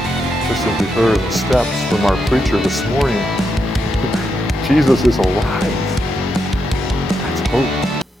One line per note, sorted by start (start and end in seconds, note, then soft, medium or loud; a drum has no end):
0.03 0.17 F1 medium
0.03 0.21 F2 loud
0.03 0.22 C3 loud
0.03 0.22 F3 medium
0.03 0.22 F3 loud
0.03 0.22 A3 loud
0.03 0.23 C4 loud
0.03 0.23 F4 loud
0.03 0.20 F#5 loud
0.03 open hi-hat medium
0.20 0.36 F1 medium
0.20 0.39 F2 medium
0.20 0.40 C3 medium
0.20 0.39 F3 medium
0.20 0.40 F3 medium
0.20 0.40 A3 medium
0.20 0.30 F5 loud
0.24 0.41 C4 loud
0.24 0.41 F4 medium
0.32 0.42 A5 loud
0.40 0.54 F1 medium
0.40 0.58 F2 medium
0.40 0.59 C3 loud
0.40 0.59 F3 loud
0.40 0.59 A3 medium
0.40 0.60 C4 loud
0.40 0.60 F4 loud
0.40 0.56 F#5 loud
0.40 open hi-hat medium
0.56 0.73 D#2 medium
0.56 0.77 F2 medium
0.56 0.77 C3 medium
0.56 0.77 F3 medium
0.56 0.67 F5 loud
0.60 0.78 F3 medium
0.60 0.78 A3 medium
0.60 0.78 C4 medium
0.60 0.78 F4 loud
0.69 0.80 A5 loud
0.78 0.91 E1 loud
0.78 0.95 E2 loud
0.78 0.96 B2 loud
0.78 0.96 E3 loud
0.78 0.96 G#3 medium
0.78 0.96 B3 medium
0.78 0.97 E4 loud
0.78 0.91 F#5 loud
0.78 snare loud
0.78 open hi-hat medium
0.91 1.03 E5 loud
0.96 1.10 B1 medium
0.96 1.13 E2 medium
0.96 1.14 B2 medium
0.96 1.14 E3 medium
0.96 1.14 E3 loud
0.96 1.14 G#3 medium
0.96 1.14 B3 medium
0.96 1.15 E4 medium
1.05 1.22 B4 loud
1.14 1.28 E1 medium
1.14 1.32 E2 loud
1.14 1.32 B2 loud
1.14 1.32 E3 loud
1.14 1.33 E3 loud
1.14 1.32 G#3 loud
1.14 1.33 B3 loud
1.14 1.33 E4 loud
1.14 kick medium
1.14 snare medium
1.33 1.47 B1 medium
1.33 1.51 E2 medium
1.33 1.51 B2 medium
1.33 1.51 E3 medium
1.33 1.52 E3 loud
1.33 1.51 G#3 medium
1.33 1.52 B3 medium
1.33 1.51 E4 medium
1.33 snare medium
1.52 1.66 D2 loud
1.52 2.24 D3 loud
1.52 2.27 A3 loud
1.52 1.70 D4 medium
1.52 2.27 D4 loud
1.52 1.72 D5 medium
1.52 kick loud
1.52 crash loud
1.52 crash medium
1.71 1.85 D2 medium
1.71 1.89 E4 medium
1.71 1.90 E5 loud
1.90 2.03 D2 medium
1.90 2.07 F#4 medium
1.90 2.09 F#5 loud
1.90 snare loud
1.90 crash medium
2.09 2.22 D2 medium
2.09 2.26 G#4 medium
2.09 2.27 G#5 medium
2.09 kick medium
2.25 2.41 D2 medium
2.25 2.99 D3 medium
2.25 3.00 A3 medium
2.25 3.01 D4 medium
2.25 2.79 F#4 medium
2.25 2.83 F#5 loud
2.25 kick loud
2.25 crash medium
2.46 2.59 D2 loud
2.46 kick medium
2.64 2.77 D2 loud
2.64 snare loud
2.64 crash medium
2.83 2.96 G#1 medium
2.99 3.15 A1 loud
2.99 3.73 A2 loud
2.99 3.76 E3 loud
2.99 3.75 A3 loud
2.99 3.36 E4 medium
2.99 3.36 E5 medium
2.99 kick loud
2.99 crash medium
3.20 3.33 A1 medium
3.38 3.52 A1 medium
3.38 snare loud
3.38 crash medium
3.57 3.70 A1 medium
3.57 kick medium
3.74 3.89 A1 loud
3.74 4.48 A2 medium
3.74 4.49 E3 medium
3.74 4.50 A3 medium
3.74 kick loud
3.74 crash medium
3.94 4.07 A1 loud
3.94 kick medium
4.13 4.26 A1 loud
4.13 snare loud
4.13 crash medium
4.32 4.45 A1 medium
4.48 4.63 G#1 loud
4.48 5.21 E2 loud
4.48 5.23 B2 loud
4.48 5.24 E3 loud
4.48 kick loud
4.48 crash medium
4.69 4.82 G#1 medium
4.87 5.00 G#1 loud
4.87 snare loud
4.87 crash medium
5.05 5.19 G#1 medium
5.05 kick medium
5.23 5.37 G#1 loud
5.23 5.96 E2 medium
5.23 5.97 B2 loud
5.23 5.98 E3 loud
5.23 kick loud
5.23 crash medium
5.42 5.55 G#1 loud
5.42 kick medium
5.61 5.74 G#1 loud
5.61 snare loud
5.61 crash medium
5.79 5.93 G#1 medium
5.96 6.11 F#1 medium
5.96 6.69 F#2 loud
5.96 6.71 C#3 loud
5.96 6.73 F#3 loud
5.96 kick loud
5.96 crash medium
6.16 6.29 F#1 medium
6.34 6.48 F#1 medium
6.34 snare loud
6.34 crash medium
6.53 6.66 F#1 medium
6.53 kick medium
6.71 6.85 F#1 medium
6.71 7.44 F#2 medium
6.71 7.44 C#3 medium
6.71 7.46 F#3 medium
6.71 kick loud
6.71 crash medium
6.90 7.04 F#1 loud
6.90 kick medium
7.08 7.22 F#1 loud
7.08 snare loud
7.08 crash medium
7.27 7.40 E2 medium
7.45 7.59 D2 loud
7.45 8.02 D3 medium
7.45 8.02 D3 loud
7.45 8.02 A3 medium
7.45 8.02 A3 loud
7.45 8.02 D4 loud
7.45 7.80 F#4 medium
7.45 8.02 F#4 loud
7.45 7.84 F#5 loud
7.45 kick loud
7.45 crash medium
7.64 7.78 D2 medium
7.82 7.96 D2 medium
7.82 8.01 A4 medium
7.82 8.01 A5 medium
7.82 snare loud
7.82 crash medium